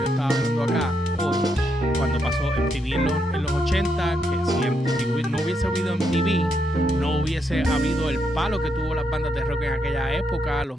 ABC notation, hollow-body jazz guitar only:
X:1
M:4/4
L:1/8
Q:"Swing" 1/4=158
K:Bbmix
V:1 name="Hollow-body jazz guitar"
z3 [F,=A,EG] z4 | z [B,EG]3 z [B,EG] z [F,CE=A] | z6 z [B,EG]- | [B,EG]2 z4 z [F,CE=A]- |
[F,CE=A]2 z [F,CEA]3 z [_A,CD] | [A,CD]8- | [A,CD]8 |]